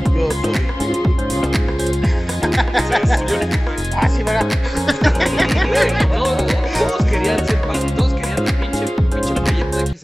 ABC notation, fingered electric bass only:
X:1
M:4/4
L:1/16
Q:"Swing 16ths" 1/4=121
K:Db
V:1 name="Fingered electric bass" clef=bass
D,,3 A,, z2 A,, z F,, A,, D,, D,, A,, D,,3 | F,,3 E,, z2 C,, z B,, C,, F,, F,, z2 F,,,2 | B,,,3 A,, z2 F,, z E,, F,, B,,, B,,, A,, B,,,3 | E,,3 D,, z2 B,,, z A,, B,,, E,, E,, z D,,3 |
D,,3 A,, z2 A,, z F,, A,, D,, D,, A,, D,,3 |]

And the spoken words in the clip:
Yo soy Big Love It. O sea, es súper cool, güey. Ah, sí, ¿verdad? Güey, todo- todo- todos querían ser, pa- todos querían una pinche, un pinche Proyecto X